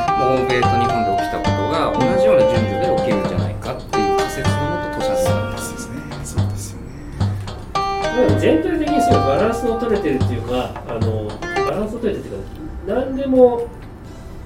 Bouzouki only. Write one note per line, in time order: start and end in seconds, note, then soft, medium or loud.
0.08 0.49 G4 loud
0.50 0.62 G#4 medium
0.62 0.83 G4 loud
0.84 0.89 G4 medium
0.89 1.19 F4 medium
1.18 1.44 D#4 medium
1.44 1.93 D4 medium
1.94 2.01 D4 soft
2.00 2.43 C4 medium
2.40 2.55 D4 medium
2.54 3.11 C4 medium
3.11 3.36 D4 medium
3.93 4.21 G4 loud
4.19 4.44 D#4 medium
4.44 5.00 D4 medium
5.00 5.29 C4 medium
5.26 6.87 A#3 medium
7.75 8.03 G4 medium
8.04 8.87 D#4 medium
8.87 9.13 F4 medium
9.14 10.45 G4 medium
11.42 11.57 F4 medium
11.56 11.69 G4 medium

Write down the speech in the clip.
もう欧米と日本で起きたことがうん。同じような順序で起きるんじゃないかっていう仮説のもと投資始めたんですね。そうですよね。まあでも全体的にすごいバランスの取れてるっていうかあのバランスの取れてるっていうか何でも